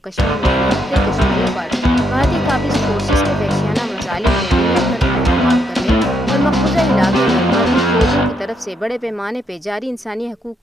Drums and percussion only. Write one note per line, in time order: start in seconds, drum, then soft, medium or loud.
0.20 kick loud
0.20 ride loud
0.45 kick loud
0.45 ride medium
0.71 snare loud
0.71 ride loud
0.96 kick loud
0.96 ride medium
1.22 kick loud
1.22 ride loud
1.47 ride medium
1.72 snare loud
1.72 ride loud
1.85 kick loud
1.97 ride medium
2.23 kick loud
2.23 ride loud
2.49 ride medium
2.74 snare loud
2.74 ride loud
2.99 ride medium
3.13 kick loud
3.25 ride medium
3.51 ride medium
3.75 snare loud
3.75 ride loud
4.01 ride medium
4.27 kick loud
4.27 crash loud
4.51 kick loud
4.51 ride medium
4.76 snare loud
4.76 ride loud
5.01 kick loud
5.01 ride medium
5.25 kick loud
5.25 ride loud
5.50 ride medium
5.75 snare loud
5.75 ride loud
5.89 kick loud
6.01 ride medium
6.27 snare medium
6.52 snare medium
6.65 snare medium
6.77 snare medium
7.02 snare medium
7.15 snare medium
7.28 snare medium
7.52 snare loud
7.65 snare medium
7.77 snare loud
8.01 kick loud
8.01 crash loud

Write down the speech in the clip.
کشمیر میں نہتے کشمیریوں پر بھارتی قابض فورسز کے وحشیانہ مظالم کو دنیا بھر میں بے نقاب کرنے اور مقبوضہ علاقے میں بھارتی فوجیوں کی طرف سے بڑے پیمانے پہ جاری انسانی حقوق